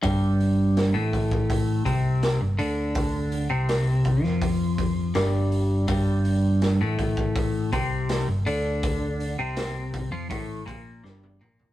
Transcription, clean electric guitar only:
X:1
M:4/4
L:1/16
Q:1/4=82
K:Gm
V:1 name="Clean electric guitar" clef=bass
G,,4- G,, A,,4- A,, C,3 G,, D,2- | D,3 C,4 F,4- F, G,,4 | G,,4- G,, A,,4- A,, C,3 G,, D,2- | D,3 C,4 F, A,,2 B,,2 G,,2 B,,2 |]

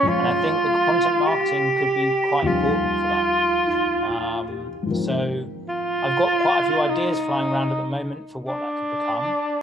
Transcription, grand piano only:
X:1
M:4/4
L:1/8
Q:"Swing" 1/4=50
K:Ablyd
V:1 name="Grand piano"
z6 (3E F G | z8 |]
V:2 name="Grand piano" clef=bass
[B,,F,A,C_D]4 [E,,E,F,G,D]4 | [A,,E,F,B,C]8 |]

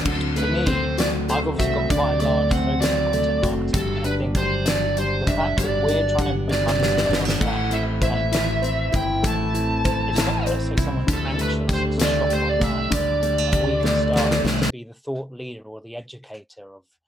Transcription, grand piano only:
X:1
M:6/8
L:1/8
Q:3/8=65
K:Dmix
V:1 name="Grand piano"
D, A, C F A, F | D, A, C F A, F | G, D G, D G, D | G, D G, D G, D |
A, E c E c E | A, E c E c E | D, A, G A, G A, | D, A, G A, G A, |]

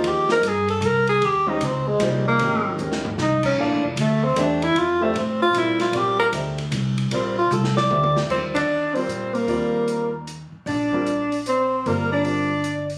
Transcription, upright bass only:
X:1
M:3/4
L:1/8
Q:"Swing" 1/4=152
K:Bbdor
V:1 name="Upright bass" clef=bass
E,,2 G,,2 C,,2 | E,,2 D,,2 C,,2 | A,,,2 E,,2 C,,2 | (3B,,, =A,,, F,,, =D,,2 _F,,2 |
F,,2 =A,,2 B,,2 | B,,,2 =D,,2 C,,2 | B,,,2 C,,2 =D,,2 | [K:Eb] E,,4 B,,2 |
E,,4- E,, z | B,,,6 | G,,,6 |]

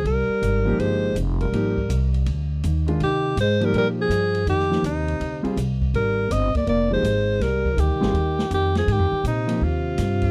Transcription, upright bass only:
X:1
M:4/4
L:1/8
Q:"Swing" 1/4=163
K:Fdor
V:1 name="Upright bass" clef=bass
C,, z A,,,2 G,,,2 F,,,2 | A,,,2 C,,2 D,,2 E,,2 | C,2 A,,2 B,,2 G,,2 | F,,2 E,,2 D,, z C,,2 |
A,,,2 G,,, z F,,,2 A,,,2 | C,,2 (3D,, C,, A,,, E,,2 F,,2 | (3A,, F,, E,, B,,2 E,,2 G,,2 |]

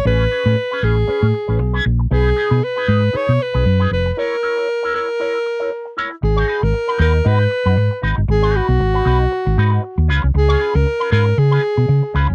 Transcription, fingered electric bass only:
X:1
M:4/4
L:1/16
Q:"Swing 16ths" 1/4=117
K:G#m
V:1 name="Fingered electric bass" clef=bass
=A,,,2 z =A,, z2 A,,,2 z A,, z A,,, B,,,2 ^A,,,2 | B,,,2 z B,, z2 G,,2 z B,, z B,,, F,,2 ^E,,,2 | z16 | G,,,2 z G,,, z2 D,,2 G,,2 z F,, G,, z G,,, =G,,, |
G,,,3 B,,, G,,,2 B,,,2 z G,,, G,,2 z D,, C,, ^B,,, | C,,2 z C,, z2 G,,2 C,2 z B,, C, z C,, ^E,,, |]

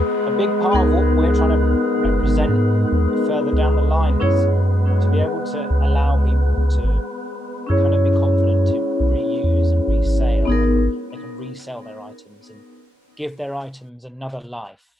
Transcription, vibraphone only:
X:1
M:4/4
L:1/16
Q:"Swing 16ths" 1/4=69
K:G#m
V:1 name="Vibraphone"
z3 [B,DGA]12- [B,DGA] | z3 [CEGc] z12 | z3 [CEGc]12- [CEGc] | [B,DGA]2 z12 z2 |]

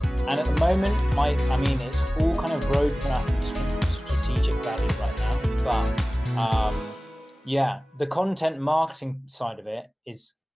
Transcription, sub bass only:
X:1
M:4/4
L:1/16
Q:1/4=111
K:E
V:1 name="Sub bass" clef=bass
B,,,2 z B,,, C,,2 B,,,2 C,,2 B,,,2 B,, z C,, D,,, | E,,,2 z E,,, F,,,2 E,,,2 F,,,2 E,,,2 E,, z C,, G,,, | A,,,2 z A,,, B,,,2 A,,,2 B,,,2 A,,,2 B,,, B,,, B,,2 | E,,,2 z12 z2 |]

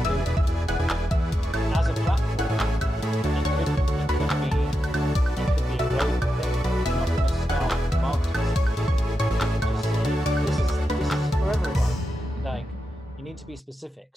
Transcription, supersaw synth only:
X:1
M:4/4
L:1/16
Q:1/4=141
K:Dlyd
V:1 name="Supersaw synth"
[EGBdg]2 [EGBdb] [EGBdg] [EGBdg] z [EGBdg] [EGBdg] [EGBdg] z [EGBdf]2 [EGBdc']2 [EGAca]2 | c2 [EGAca] c [EGAcg] z [EGAcg] [EGAcg] [EGAcg] z [EGAcf]2 [EGAcb]2 [DFAca]2 | [DFAcf]2 [DFAca] [DFAcf] [DFAcf] z [DFAcf] [DFAcf] [DFAcf] z [DFAce]2 [DFAcb]2 [DFAca]2 | [FABa]2 [FABdb] [FBda] [FABda] z [FABda] [FABda] [FABda] z [FABdg]2 [FABdc']2 [FABdb]2 |
[EGBdg]2 [EGBdb] [Gdg] [EGBdg] z [EGBdg] [EGBdg] [EGBdg] z [GBdf]2 [EGBdc']2 [EGAca]2 | c2 [EGAca] c [EGAcg] z [EGAcg] [EGAcg] [EGAcg] z [EGAcf]2 [EGAcb]2 [DFAca]2 | [DFAcf]2 [DFAca] [DFf] [DFAcf] z [DFAcf] [DFAcf] [DFAcf] z [DFAce]2 [DFAcb]2 [FABda]2 | z16 |]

